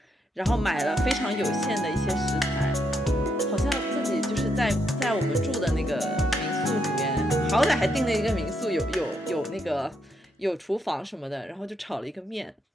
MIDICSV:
0, 0, Header, 1, 8, 480
1, 0, Start_track
1, 0, Tempo, 652174
1, 336, Time_signature, 4, 2, 24, 8
1, 8993, End_track
2, 0, Start_track
2, 0, Title_t, "Soft synth lead"
2, 0, Program_c, 0, 80
2, 533, Note_on_c, 0, 80, 78
2, 573, Note_on_c, 0, 78, 105
2, 584, Note_off_c, 0, 80, 0
2, 1052, Note_on_c, 0, 80, 113
2, 1063, Note_off_c, 0, 78, 0
2, 1534, Note_on_c, 0, 78, 104
2, 1545, Note_off_c, 0, 80, 0
2, 1776, Note_on_c, 0, 76, 91
2, 1787, Note_off_c, 0, 78, 0
2, 2014, Note_on_c, 0, 73, 92
2, 2025, Note_off_c, 0, 76, 0
2, 2249, Note_off_c, 0, 73, 0
2, 2254, Note_on_c, 0, 71, 100
2, 2494, Note_on_c, 0, 73, 86
2, 2505, Note_off_c, 0, 71, 0
2, 2731, Note_off_c, 0, 73, 0
2, 2735, Note_on_c, 0, 76, 96
2, 3426, Note_off_c, 0, 76, 0
2, 4416, Note_on_c, 0, 78, 103
2, 4894, Note_on_c, 0, 80, 115
2, 4905, Note_off_c, 0, 78, 0
2, 5370, Note_on_c, 0, 78, 112
2, 5381, Note_off_c, 0, 80, 0
2, 5845, Note_off_c, 0, 78, 0
2, 5849, Note_on_c, 0, 76, 107
2, 7503, Note_off_c, 0, 76, 0
2, 8993, End_track
3, 0, Start_track
3, 0, Title_t, "Ambient pad"
3, 0, Program_c, 1, 92
3, 338, Note_on_c, 1, 56, 74
3, 536, Note_on_c, 1, 61, 71
3, 568, Note_on_c, 1, 71, 85
3, 634, Note_on_c, 1, 66, 74
3, 4177, Note_off_c, 1, 71, 0
3, 5056, Note_on_c, 1, 70, 82
3, 8016, Note_off_c, 1, 61, 0
3, 8016, Note_off_c, 1, 70, 0
3, 8017, Note_off_c, 1, 56, 0
3, 8017, Note_off_c, 1, 66, 0
3, 8993, End_track
4, 0, Start_track
4, 0, Title_t, "Kalimba"
4, 0, Program_c, 2, 108
4, 2256, Note_on_c, 2, 68, 77
4, 2389, Note_off_c, 2, 68, 0
4, 2399, Note_on_c, 2, 64, 97
4, 2493, Note_off_c, 2, 64, 0
4, 2498, Note_on_c, 2, 71, 98
4, 2727, Note_off_c, 2, 71, 0
4, 2737, Note_on_c, 2, 64, 86
4, 2862, Note_off_c, 2, 64, 0
4, 2879, Note_on_c, 2, 59, 72
4, 3208, Note_off_c, 2, 59, 0
4, 3220, Note_on_c, 2, 61, 90
4, 3350, Note_off_c, 2, 61, 0
4, 3460, Note_on_c, 2, 56, 69
4, 3591, Note_off_c, 2, 56, 0
4, 3701, Note_on_c, 2, 68, 74
4, 3831, Note_off_c, 2, 68, 0
4, 3838, Note_on_c, 2, 64, 91
4, 3932, Note_off_c, 2, 64, 0
4, 3937, Note_on_c, 2, 71, 94
4, 4166, Note_off_c, 2, 71, 0
4, 4178, Note_on_c, 2, 63, 93
4, 4302, Note_off_c, 2, 63, 0
4, 4318, Note_on_c, 2, 58, 75
4, 4647, Note_off_c, 2, 58, 0
4, 4656, Note_on_c, 2, 61, 98
4, 4789, Note_off_c, 2, 61, 0
4, 4900, Note_on_c, 2, 56, 70
4, 5031, Note_off_c, 2, 56, 0
4, 5140, Note_on_c, 2, 68, 74
4, 5271, Note_off_c, 2, 68, 0
4, 5278, Note_on_c, 2, 63, 95
4, 5372, Note_off_c, 2, 63, 0
4, 5381, Note_on_c, 2, 70, 88
4, 5609, Note_off_c, 2, 70, 0
4, 5618, Note_on_c, 2, 63, 92
4, 5742, Note_off_c, 2, 63, 0
4, 5760, Note_on_c, 2, 58, 73
4, 6088, Note_off_c, 2, 58, 0
4, 6097, Note_on_c, 2, 61, 94
4, 6229, Note_off_c, 2, 61, 0
4, 6337, Note_on_c, 2, 56, 74
4, 6469, Note_off_c, 2, 56, 0
4, 6579, Note_on_c, 2, 68, 78
4, 6710, Note_off_c, 2, 68, 0
4, 6715, Note_on_c, 2, 64, 93
4, 6811, Note_off_c, 2, 64, 0
4, 6819, Note_on_c, 2, 70, 106
4, 7047, Note_off_c, 2, 70, 0
4, 7057, Note_on_c, 2, 64, 95
4, 7182, Note_off_c, 2, 64, 0
4, 7198, Note_on_c, 2, 58, 75
4, 7287, Note_off_c, 2, 58, 0
4, 7437, Note_on_c, 2, 64, 101
4, 7527, Note_off_c, 2, 64, 0
4, 7539, Note_on_c, 2, 61, 77
4, 7617, Note_off_c, 2, 61, 0
4, 7679, Note_on_c, 2, 56, 74
4, 7773, Note_off_c, 2, 56, 0
4, 7779, Note_on_c, 2, 58, 72
4, 7910, Note_off_c, 2, 58, 0
4, 7916, Note_on_c, 2, 61, 100
4, 8011, Note_off_c, 2, 61, 0
4, 8993, End_track
5, 0, Start_track
5, 0, Title_t, "Felt piano"
5, 0, Program_c, 3, 0
5, 332, Note_on_c, 3, 63, 73
5, 336, Note_on_c, 3, 56, 70
5, 340, Note_on_c, 3, 59, 65
5, 343, Note_on_c, 3, 61, 69
5, 347, Note_on_c, 3, 64, 77
5, 476, Control_c, 3, 64, 127
5, 680, Note_off_c, 3, 63, 0
5, 682, Note_off_c, 3, 56, 0
5, 684, Note_off_c, 3, 59, 0
5, 686, Note_off_c, 3, 61, 0
5, 687, Note_off_c, 3, 64, 0
5, 710, Note_on_c, 3, 63, 86
5, 714, Note_on_c, 3, 56, 80
5, 717, Note_on_c, 3, 59, 75
5, 721, Note_on_c, 3, 61, 76
5, 724, Note_on_c, 3, 64, 94
5, 1029, Note_off_c, 3, 63, 0
5, 1031, Note_off_c, 3, 56, 0
5, 1033, Note_off_c, 3, 59, 0
5, 1035, Note_off_c, 3, 61, 0
5, 1036, Note_off_c, 3, 64, 0
5, 1044, Note_on_c, 3, 52, 85
5, 1052, Note_on_c, 3, 56, 73
5, 1058, Note_on_c, 3, 59, 74
5, 1066, Note_on_c, 3, 61, 75
5, 1074, Note_on_c, 3, 64, 91
5, 2226, Note_off_c, 3, 52, 0
5, 2230, Note_off_c, 3, 56, 0
5, 2233, Note_off_c, 3, 59, 0
5, 2237, Note_off_c, 3, 61, 0
5, 2241, Note_off_c, 3, 64, 0
5, 2250, Note_on_c, 3, 63, 80
5, 2253, Note_on_c, 3, 56, 70
5, 2256, Note_on_c, 3, 59, 66
5, 2261, Note_on_c, 3, 61, 70
5, 2264, Note_on_c, 3, 64, 85
5, 2599, Note_off_c, 3, 63, 0
5, 2601, Note_off_c, 3, 56, 0
5, 2602, Note_off_c, 3, 59, 0
5, 2604, Note_off_c, 3, 61, 0
5, 2606, Note_off_c, 3, 64, 0
5, 2634, Note_on_c, 3, 56, 77
5, 2639, Note_on_c, 3, 59, 73
5, 2641, Note_on_c, 3, 61, 75
5, 2644, Note_on_c, 3, 66, 89
5, 2951, Note_off_c, 3, 56, 0
5, 2954, Note_off_c, 3, 59, 0
5, 2955, Note_off_c, 3, 61, 0
5, 2956, Note_off_c, 3, 66, 0
5, 2972, Note_on_c, 3, 56, 70
5, 2975, Note_on_c, 3, 59, 73
5, 2979, Note_on_c, 3, 61, 75
5, 2982, Note_on_c, 3, 76, 94
5, 3199, Note_off_c, 3, 56, 0
5, 3201, Note_off_c, 3, 59, 0
5, 3202, Note_off_c, 3, 61, 0
5, 3204, Note_off_c, 3, 76, 0
5, 4167, Note_on_c, 3, 51, 76
5, 4171, Note_on_c, 3, 54, 70
5, 4174, Note_on_c, 3, 58, 68
5, 4177, Note_on_c, 3, 61, 69
5, 4182, Note_on_c, 3, 66, 86
5, 4186, Control_c, 3, 64, 0
5, 4330, Control_c, 3, 64, 127
5, 4517, Note_off_c, 3, 51, 0
5, 4519, Note_off_c, 3, 54, 0
5, 4521, Note_off_c, 3, 58, 0
5, 4522, Note_off_c, 3, 61, 0
5, 4525, Note_off_c, 3, 66, 0
5, 4543, Note_on_c, 3, 51, 89
5, 4548, Note_on_c, 3, 54, 80
5, 4551, Note_on_c, 3, 58, 84
5, 4555, Note_on_c, 3, 61, 78
5, 4559, Note_on_c, 3, 66, 96
5, 4866, Note_off_c, 3, 51, 0
5, 4868, Note_off_c, 3, 54, 0
5, 4870, Note_off_c, 3, 58, 0
5, 4872, Note_off_c, 3, 61, 0
5, 4874, Note_off_c, 3, 66, 0
5, 4879, Note_on_c, 3, 51, 85
5, 4885, Note_on_c, 3, 54, 75
5, 4891, Note_on_c, 3, 58, 78
5, 4899, Note_on_c, 3, 61, 75
5, 4907, Note_on_c, 3, 66, 93
5, 6063, Note_off_c, 3, 51, 0
5, 6067, Note_off_c, 3, 54, 0
5, 6069, Note_off_c, 3, 58, 0
5, 6073, Note_off_c, 3, 61, 0
5, 6077, Note_off_c, 3, 66, 0
5, 6089, Note_on_c, 3, 52, 82
5, 6093, Note_on_c, 3, 56, 78
5, 6096, Note_on_c, 3, 58, 72
5, 6100, Note_on_c, 3, 61, 73
5, 6103, Note_on_c, 3, 66, 82
5, 6107, Control_c, 3, 64, 0
5, 6232, Control_c, 3, 64, 127
5, 6439, Note_off_c, 3, 52, 0
5, 6441, Note_off_c, 3, 56, 0
5, 6442, Note_off_c, 3, 58, 0
5, 6444, Note_off_c, 3, 61, 0
5, 6446, Note_off_c, 3, 66, 0
5, 6469, Note_on_c, 3, 52, 87
5, 6472, Note_on_c, 3, 56, 74
5, 6477, Note_on_c, 3, 58, 76
5, 6479, Note_on_c, 3, 61, 75
5, 6483, Note_on_c, 3, 68, 97
5, 6789, Note_off_c, 3, 52, 0
5, 6790, Note_off_c, 3, 56, 0
5, 6793, Note_off_c, 3, 58, 0
5, 6794, Note_off_c, 3, 61, 0
5, 6796, Note_off_c, 3, 68, 0
5, 6812, Note_on_c, 3, 52, 79
5, 6816, Note_on_c, 3, 56, 75
5, 6818, Note_on_c, 3, 58, 75
5, 6824, Note_on_c, 3, 61, 74
5, 6826, Note_on_c, 3, 64, 88
5, 7039, Note_off_c, 3, 52, 0
5, 7041, Note_off_c, 3, 56, 0
5, 7042, Note_off_c, 3, 58, 0
5, 7045, Note_off_c, 3, 61, 0
5, 7046, Note_off_c, 3, 64, 0
5, 7288, Note_on_c, 3, 52, 87
5, 7292, Note_on_c, 3, 56, 86
5, 7295, Note_on_c, 3, 58, 86
5, 7300, Note_on_c, 3, 61, 77
5, 7303, Note_on_c, 3, 66, 99
5, 7748, Note_off_c, 3, 52, 0
5, 7750, Note_off_c, 3, 56, 0
5, 7752, Note_off_c, 3, 58, 0
5, 7754, Note_off_c, 3, 61, 0
5, 7756, Note_off_c, 3, 66, 0
5, 7768, Note_on_c, 3, 52, 87
5, 7771, Note_on_c, 3, 56, 79
5, 7774, Note_on_c, 3, 58, 81
5, 7778, Note_on_c, 3, 61, 80
5, 7781, Note_on_c, 3, 66, 93
5, 7988, Note_off_c, 3, 52, 0
5, 7989, Note_off_c, 3, 56, 0
5, 7991, Note_off_c, 3, 58, 0
5, 7993, Note_off_c, 3, 61, 0
5, 7995, Note_off_c, 3, 66, 0
5, 8027, Control_c, 3, 64, 0
5, 8993, End_track
6, 0, Start_track
6, 0, Title_t, "Fretless electric bass"
6, 0, Program_c, 4, 35
6, 337, Note_on_c, 4, 37, 89
6, 446, Note_off_c, 4, 37, 0
6, 1438, Note_on_c, 4, 37, 86
6, 2223, Note_off_c, 4, 37, 0
6, 2257, Note_on_c, 4, 37, 92
6, 2365, Note_off_c, 4, 37, 0
6, 3217, Note_on_c, 4, 37, 86
6, 3413, Note_off_c, 4, 37, 0
6, 3456, Note_on_c, 4, 32, 90
6, 3565, Note_off_c, 4, 32, 0
6, 4175, Note_on_c, 4, 39, 88
6, 4285, Note_off_c, 4, 39, 0
6, 5273, Note_on_c, 4, 39, 94
6, 6060, Note_off_c, 4, 39, 0
6, 6094, Note_on_c, 4, 42, 90
6, 6204, Note_off_c, 4, 42, 0
6, 7054, Note_on_c, 4, 42, 84
6, 7251, Note_off_c, 4, 42, 0
6, 7294, Note_on_c, 4, 37, 85
6, 7404, Note_off_c, 4, 37, 0
6, 7534, Note_on_c, 4, 37, 97
6, 7732, Note_off_c, 4, 37, 0
6, 7777, Note_on_c, 4, 30, 71
6, 7915, Note_on_c, 4, 40, 79
6, 7926, Note_off_c, 4, 30, 0
6, 7994, Note_off_c, 4, 40, 0
6, 8993, End_track
7, 0, Start_track
7, 0, Title_t, "Darbuka"
7, 716, Note_on_c, 9, 62, 66
7, 789, Note_off_c, 9, 62, 0
7, 1199, Note_on_c, 9, 63, 78
7, 1273, Note_off_c, 9, 63, 0
7, 1537, Note_on_c, 9, 63, 78
7, 1540, Note_on_c, 9, 64, 77
7, 1544, Note_on_c, 9, 62, 46
7, 1610, Note_off_c, 9, 63, 0
7, 1614, Note_off_c, 9, 64, 0
7, 1617, Note_off_c, 9, 62, 0
7, 1916, Note_on_c, 9, 64, 89
7, 1990, Note_off_c, 9, 64, 0
7, 2155, Note_on_c, 9, 63, 77
7, 2228, Note_off_c, 9, 63, 0
7, 2642, Note_on_c, 9, 62, 67
7, 2715, Note_off_c, 9, 62, 0
7, 3118, Note_on_c, 9, 63, 87
7, 3191, Note_off_c, 9, 63, 0
7, 3463, Note_on_c, 9, 62, 49
7, 3537, Note_off_c, 9, 62, 0
7, 3595, Note_on_c, 9, 64, 87
7, 3596, Note_on_c, 9, 63, 67
7, 3668, Note_off_c, 9, 64, 0
7, 3670, Note_off_c, 9, 63, 0
7, 3833, Note_on_c, 9, 64, 87
7, 3907, Note_off_c, 9, 64, 0
7, 4080, Note_on_c, 9, 63, 73
7, 4154, Note_off_c, 9, 63, 0
7, 4557, Note_on_c, 9, 62, 67
7, 4631, Note_off_c, 9, 62, 0
7, 5038, Note_on_c, 9, 63, 83
7, 5111, Note_off_c, 9, 63, 0
7, 5375, Note_on_c, 9, 63, 75
7, 5376, Note_on_c, 9, 62, 49
7, 5378, Note_on_c, 9, 64, 87
7, 5449, Note_off_c, 9, 63, 0
7, 5450, Note_off_c, 9, 62, 0
7, 5451, Note_off_c, 9, 64, 0
7, 5756, Note_on_c, 9, 64, 88
7, 5830, Note_off_c, 9, 64, 0
7, 5992, Note_on_c, 9, 63, 74
7, 6065, Note_off_c, 9, 63, 0
7, 6472, Note_on_c, 9, 62, 66
7, 6545, Note_off_c, 9, 62, 0
7, 6951, Note_on_c, 9, 63, 76
7, 7025, Note_off_c, 9, 63, 0
7, 7299, Note_on_c, 9, 62, 51
7, 7372, Note_off_c, 9, 62, 0
7, 7432, Note_on_c, 9, 63, 57
7, 7439, Note_on_c, 9, 64, 99
7, 7506, Note_off_c, 9, 63, 0
7, 7513, Note_off_c, 9, 64, 0
7, 7678, Note_on_c, 9, 64, 100
7, 7752, Note_off_c, 9, 64, 0
7, 7915, Note_on_c, 9, 63, 72
7, 7989, Note_off_c, 9, 63, 0
7, 8993, End_track
8, 0, Start_track
8, 0, Title_t, "Drums"
8, 337, Note_on_c, 9, 36, 115
8, 339, Note_on_c, 9, 42, 46
8, 345, Note_on_c, 9, 69, 41
8, 411, Note_off_c, 9, 36, 0
8, 413, Note_off_c, 9, 42, 0
8, 418, Note_off_c, 9, 69, 0
8, 484, Note_on_c, 9, 69, 21
8, 558, Note_off_c, 9, 69, 0
8, 584, Note_on_c, 9, 69, 76
8, 658, Note_off_c, 9, 69, 0
8, 716, Note_on_c, 9, 42, 50
8, 717, Note_on_c, 9, 36, 105
8, 722, Note_on_c, 9, 69, 30
8, 790, Note_off_c, 9, 36, 0
8, 790, Note_off_c, 9, 42, 0
8, 796, Note_off_c, 9, 69, 0
8, 817, Note_on_c, 9, 26, 105
8, 817, Note_on_c, 9, 42, 42
8, 823, Note_on_c, 9, 69, 43
8, 891, Note_off_c, 9, 26, 0
8, 891, Note_off_c, 9, 42, 0
8, 897, Note_off_c, 9, 69, 0
8, 963, Note_on_c, 9, 69, 20
8, 1037, Note_off_c, 9, 69, 0
8, 1065, Note_on_c, 9, 69, 73
8, 1139, Note_off_c, 9, 69, 0
8, 1197, Note_on_c, 9, 42, 54
8, 1203, Note_on_c, 9, 69, 33
8, 1271, Note_off_c, 9, 42, 0
8, 1277, Note_off_c, 9, 69, 0
8, 1300, Note_on_c, 9, 42, 45
8, 1306, Note_on_c, 9, 69, 43
8, 1374, Note_off_c, 9, 42, 0
8, 1379, Note_off_c, 9, 69, 0
8, 1445, Note_on_c, 9, 69, 19
8, 1519, Note_off_c, 9, 69, 0
8, 1544, Note_on_c, 9, 69, 73
8, 1617, Note_off_c, 9, 69, 0
8, 1679, Note_on_c, 9, 42, 55
8, 1685, Note_on_c, 9, 69, 32
8, 1753, Note_off_c, 9, 42, 0
8, 1758, Note_off_c, 9, 69, 0
8, 1779, Note_on_c, 9, 26, 92
8, 1779, Note_on_c, 9, 42, 47
8, 1785, Note_on_c, 9, 69, 40
8, 1853, Note_off_c, 9, 26, 0
8, 1853, Note_off_c, 9, 42, 0
8, 1858, Note_off_c, 9, 69, 0
8, 1924, Note_on_c, 9, 69, 21
8, 1998, Note_off_c, 9, 69, 0
8, 2024, Note_on_c, 9, 69, 74
8, 2097, Note_off_c, 9, 69, 0
8, 2159, Note_on_c, 9, 42, 57
8, 2165, Note_on_c, 9, 69, 33
8, 2233, Note_off_c, 9, 42, 0
8, 2238, Note_off_c, 9, 69, 0
8, 2257, Note_on_c, 9, 36, 116
8, 2259, Note_on_c, 9, 42, 46
8, 2265, Note_on_c, 9, 69, 42
8, 2330, Note_off_c, 9, 36, 0
8, 2333, Note_off_c, 9, 42, 0
8, 2338, Note_off_c, 9, 69, 0
8, 2404, Note_on_c, 9, 69, 21
8, 2478, Note_off_c, 9, 69, 0
8, 2503, Note_on_c, 9, 69, 78
8, 2577, Note_off_c, 9, 69, 0
8, 2636, Note_on_c, 9, 36, 106
8, 2636, Note_on_c, 9, 42, 49
8, 2642, Note_on_c, 9, 69, 30
8, 2709, Note_off_c, 9, 36, 0
8, 2710, Note_off_c, 9, 42, 0
8, 2716, Note_off_c, 9, 69, 0
8, 2736, Note_on_c, 9, 26, 99
8, 2736, Note_on_c, 9, 42, 41
8, 2742, Note_on_c, 9, 69, 44
8, 2810, Note_off_c, 9, 26, 0
8, 2810, Note_off_c, 9, 42, 0
8, 2816, Note_off_c, 9, 69, 0
8, 2881, Note_on_c, 9, 69, 21
8, 2954, Note_off_c, 9, 69, 0
8, 2981, Note_on_c, 9, 69, 77
8, 3055, Note_off_c, 9, 69, 0
8, 3115, Note_on_c, 9, 42, 57
8, 3121, Note_on_c, 9, 69, 33
8, 3188, Note_off_c, 9, 42, 0
8, 3194, Note_off_c, 9, 69, 0
8, 3215, Note_on_c, 9, 42, 42
8, 3221, Note_on_c, 9, 69, 46
8, 3288, Note_off_c, 9, 42, 0
8, 3294, Note_off_c, 9, 69, 0
8, 3361, Note_on_c, 9, 69, 22
8, 3435, Note_off_c, 9, 69, 0
8, 3461, Note_on_c, 9, 69, 70
8, 3535, Note_off_c, 9, 69, 0
8, 3595, Note_on_c, 9, 42, 51
8, 3601, Note_on_c, 9, 69, 31
8, 3669, Note_off_c, 9, 42, 0
8, 3675, Note_off_c, 9, 69, 0
8, 3696, Note_on_c, 9, 26, 97
8, 3696, Note_on_c, 9, 42, 44
8, 3702, Note_on_c, 9, 69, 43
8, 3769, Note_off_c, 9, 26, 0
8, 3769, Note_off_c, 9, 42, 0
8, 3775, Note_off_c, 9, 69, 0
8, 3843, Note_on_c, 9, 69, 22
8, 3916, Note_off_c, 9, 69, 0
8, 3937, Note_on_c, 9, 45, 72
8, 3943, Note_on_c, 9, 69, 75
8, 4010, Note_off_c, 9, 45, 0
8, 4016, Note_off_c, 9, 69, 0
8, 4076, Note_on_c, 9, 42, 52
8, 4081, Note_on_c, 9, 69, 33
8, 4149, Note_off_c, 9, 42, 0
8, 4155, Note_off_c, 9, 69, 0
8, 4175, Note_on_c, 9, 36, 121
8, 4176, Note_on_c, 9, 42, 43
8, 4182, Note_on_c, 9, 69, 46
8, 4248, Note_off_c, 9, 36, 0
8, 4249, Note_off_c, 9, 42, 0
8, 4255, Note_off_c, 9, 69, 0
8, 4322, Note_on_c, 9, 69, 23
8, 4396, Note_off_c, 9, 69, 0
8, 4422, Note_on_c, 9, 69, 81
8, 4496, Note_off_c, 9, 69, 0
8, 4553, Note_on_c, 9, 36, 117
8, 4556, Note_on_c, 9, 42, 51
8, 4562, Note_on_c, 9, 69, 32
8, 4627, Note_off_c, 9, 36, 0
8, 4629, Note_off_c, 9, 42, 0
8, 4635, Note_off_c, 9, 69, 0
8, 4656, Note_on_c, 9, 26, 101
8, 4656, Note_on_c, 9, 42, 42
8, 4662, Note_on_c, 9, 69, 45
8, 4729, Note_off_c, 9, 26, 0
8, 4729, Note_off_c, 9, 42, 0
8, 4735, Note_off_c, 9, 69, 0
8, 4802, Note_on_c, 9, 69, 22
8, 4875, Note_off_c, 9, 69, 0
8, 4903, Note_on_c, 9, 69, 78
8, 4977, Note_off_c, 9, 69, 0
8, 5036, Note_on_c, 9, 42, 54
8, 5042, Note_on_c, 9, 69, 34
8, 5110, Note_off_c, 9, 42, 0
8, 5116, Note_off_c, 9, 69, 0
8, 5136, Note_on_c, 9, 42, 43
8, 5142, Note_on_c, 9, 69, 46
8, 5209, Note_off_c, 9, 42, 0
8, 5215, Note_off_c, 9, 69, 0
8, 5281, Note_on_c, 9, 69, 22
8, 5355, Note_off_c, 9, 69, 0
8, 5381, Note_on_c, 9, 69, 80
8, 5454, Note_off_c, 9, 69, 0
8, 5516, Note_on_c, 9, 42, 53
8, 5522, Note_on_c, 9, 69, 34
8, 5590, Note_off_c, 9, 42, 0
8, 5596, Note_off_c, 9, 69, 0
8, 5617, Note_on_c, 9, 26, 100
8, 5617, Note_on_c, 9, 42, 42
8, 5623, Note_on_c, 9, 69, 44
8, 5691, Note_off_c, 9, 26, 0
8, 5691, Note_off_c, 9, 42, 0
8, 5697, Note_off_c, 9, 69, 0
8, 5764, Note_on_c, 9, 69, 23
8, 5838, Note_off_c, 9, 69, 0
8, 5862, Note_on_c, 9, 69, 80
8, 5936, Note_off_c, 9, 69, 0
8, 5997, Note_on_c, 9, 42, 49
8, 6003, Note_on_c, 9, 69, 34
8, 6071, Note_off_c, 9, 42, 0
8, 6077, Note_off_c, 9, 69, 0
8, 6094, Note_on_c, 9, 36, 119
8, 6095, Note_on_c, 9, 42, 41
8, 6101, Note_on_c, 9, 69, 47
8, 6168, Note_off_c, 9, 36, 0
8, 6169, Note_off_c, 9, 42, 0
8, 6175, Note_off_c, 9, 69, 0
8, 6241, Note_on_c, 9, 69, 22
8, 6315, Note_off_c, 9, 69, 0
8, 6342, Note_on_c, 9, 69, 76
8, 6416, Note_off_c, 9, 69, 0
8, 6474, Note_on_c, 9, 36, 115
8, 6475, Note_on_c, 9, 42, 50
8, 6481, Note_on_c, 9, 69, 34
8, 6547, Note_off_c, 9, 36, 0
8, 6549, Note_off_c, 9, 42, 0
8, 6555, Note_off_c, 9, 69, 0
8, 6575, Note_on_c, 9, 26, 97
8, 6575, Note_on_c, 9, 42, 39
8, 6581, Note_on_c, 9, 69, 44
8, 6649, Note_off_c, 9, 26, 0
8, 6649, Note_off_c, 9, 42, 0
8, 6655, Note_off_c, 9, 69, 0
8, 6722, Note_on_c, 9, 69, 23
8, 6796, Note_off_c, 9, 69, 0
8, 6822, Note_on_c, 9, 69, 77
8, 6896, Note_off_c, 9, 69, 0
8, 6957, Note_on_c, 9, 42, 52
8, 6962, Note_on_c, 9, 69, 35
8, 7030, Note_off_c, 9, 42, 0
8, 7036, Note_off_c, 9, 69, 0
8, 7058, Note_on_c, 9, 42, 41
8, 7064, Note_on_c, 9, 69, 46
8, 7132, Note_off_c, 9, 42, 0
8, 7138, Note_off_c, 9, 69, 0
8, 7204, Note_on_c, 9, 69, 23
8, 7277, Note_off_c, 9, 69, 0
8, 7303, Note_on_c, 9, 69, 73
8, 7377, Note_off_c, 9, 69, 0
8, 7438, Note_on_c, 9, 42, 49
8, 7444, Note_on_c, 9, 69, 34
8, 7511, Note_off_c, 9, 42, 0
8, 7517, Note_off_c, 9, 69, 0
8, 7538, Note_on_c, 9, 26, 98
8, 7538, Note_on_c, 9, 42, 43
8, 7544, Note_on_c, 9, 69, 47
8, 7612, Note_off_c, 9, 26, 0
8, 7612, Note_off_c, 9, 42, 0
8, 7618, Note_off_c, 9, 69, 0
8, 7686, Note_on_c, 9, 69, 21
8, 7760, Note_off_c, 9, 69, 0
8, 7779, Note_on_c, 9, 45, 77
8, 7785, Note_on_c, 9, 69, 79
8, 7853, Note_off_c, 9, 45, 0
8, 7859, Note_off_c, 9, 69, 0
8, 7920, Note_on_c, 9, 42, 51
8, 7926, Note_on_c, 9, 69, 34
8, 7994, Note_off_c, 9, 42, 0
8, 8000, Note_off_c, 9, 69, 0
8, 8993, End_track
0, 0, End_of_file